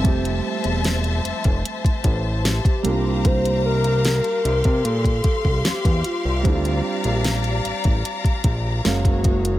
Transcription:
Already playing: string section F3 C5 E5 A5, soft synth lead C4
0.03 analog synth bass F1, felt piano G3 A3 C4, kick, closed hi-hat
0.08 felt piano G4
0.25 closed hi-hat
0.64 analog synth bass E1, closed hi-hat
0.84 snare, closed hi-hat
1.04 closed hi-hat
1.25 analog synth bass F1, closed hi-hat
1.44 analog synth bass F1, kick, closed hi-hat
1.65 closed hi-hat
1.84 analog synth bass A1, kick, closed hi-hat
2.04 analog synth bass A1, kick, closed hi-hat
2.45 soft synth lead G4, snare, closed hi-hat
2.65 kick, closed hi-hat
2.83 analog synth bass C2, felt piano G3 A#3 D4, string section G4 F5 A#5, closed hi-hat
2.88 felt piano F4
3.25 soft synth lead C5, kick, closed hi-hat
3.45 closed hi-hat
3.65 soft synth lead A#4
3.84 closed hi-hat
4.05 snare, closed hi-hat
4.24 closed hi-hat
4.45 analog synth bass C2, string section C6, closed hi-hat
4.64 analog synth bass C3, kick, closed hi-hat
4.85 analog synth bass A#2, soft synth lead A4, closed hi-hat
5.04 kick, closed hi-hat
5.24 kick, closed hi-hat
5.45 analog synth bass C2, kick
5.65 soft synth lead G4, snare, closed hi-hat
5.85 analog synth bass E2, kick, closed hi-hat
6.04 soft synth lead F4, closed hi-hat
6.25 analog synth bass C2
6.43 analog synth bass D2, felt piano G3 C4 D4, soft synth lead G4, string section D5 A#5, kick, closed hi-hat
6.48 felt piano E4
6.55 felt piano F4
6.65 closed hi-hat
7.04 analog synth bass A#1, closed hi-hat
7.24 snare, closed hi-hat
7.44 closed hi-hat
7.65 analog synth bass A1, closed hi-hat
7.84 analog synth bass A1, kick, closed hi-hat
8.05 closed hi-hat
8.24 analog synth bass A#1, kick, closed hi-hat
8.44 analog synth bass A#1, kick, closed hi-hat
8.84 analog synth bass F#1, felt piano G#3 A#3 C#4 F5, string section F#4 C#5, soft synth lead F#4, snare, closed hi-hat
9.05 kick, closed hi-hat
9.24 kick, closed hi-hat, open hi-hat
9.45 closed hi-hat

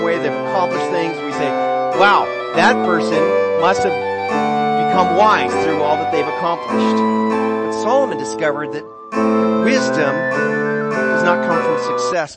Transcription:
Already playing: harpsichord A2 A3 C4 A4, bassoon A2, violin E5, flute C6
0.14 harpsichord C3, bassoon C3
0.30 violin G5
0.46 violin A5
0.61 violin G5
0.71 harpsichord D3 D4 A4, bassoon D3, flute D6
0.75 violin F#5
0.91 violin A5
1.05 violin G5
1.19 violin E5
1.31 harpsichord C3 D4 A4, bassoon C3, violin F#5
1.36 flute D6
1.92 harpsichord B2 D4 B4, bassoon B2, violin E5, flute D6
2.25 violin D5
2.40 violin E5
2.54 harpsichord A2, bassoon A2, violin F#5, flute D6
2.84 violin E5
3.00 violin C5
3.11 harpsichord G2 D4 B4, bassoon G2, violin D5, flute B5
3.59 violin E5
3.73 violin F#5
3.89 violin G5
4.04 violin A5
4.20 violin G5
4.29 harpsichord D3 A3 D4 A4
4.33 bassoon D3, violin F#5, flute D6
4.93 harpsichord F#2, bassoon F#2
5.23 violin A5
5.38 violin F#5
5.48 harpsichord G2 B3 D4 G4, flute B5
5.53 bassoon G2, violin G5
5.69 violin E5
5.82 violin F#5
6.12 harpsichord B2, bassoon B2, violin G5, flute B5
6.29 violin A5
6.44 violin B5
6.57 violin C6
6.68 harpsichord A2 A3 C4 E4, flute C6
6.73 bassoon A2, violin B5
7.30 harpsichord A3 C4 E4, violin A5, flute C6
7.42 violin G5
7.48 violin A5
8.26 flute E6
8.56 flute C6
8.86 flute D6
9.12 harpsichord A2 A3 C4 A4
9.16 bassoon A2, violin C5, flute E6
9.62 flute G6
9.75 harpsichord C3, bassoon C3, violin B4, flute F#6
9.90 flute G6
10.05 flute A6
10.31 harpsichord D3 A3 D4 A4
10.35 bassoon D3, violin A4, flute F#6
10.51 flute A6
10.65 flute G6
10.81 flute E6
10.91 harpsichord A3 D4 A4, flute F#6
10.95 harpsichord C3, bassoon C3, violin A4
11.51 harpsichord B3 D4 D5, flute E6
11.55 harpsichord B2, bassoon B2, violin B4
11.70 flute C6
11.85 flute D6

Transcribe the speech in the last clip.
way, they've accomplished things. We say, wow, that person must have become wise through all that they've accomplished. But Solomon discovered that that wisdom does not come from success,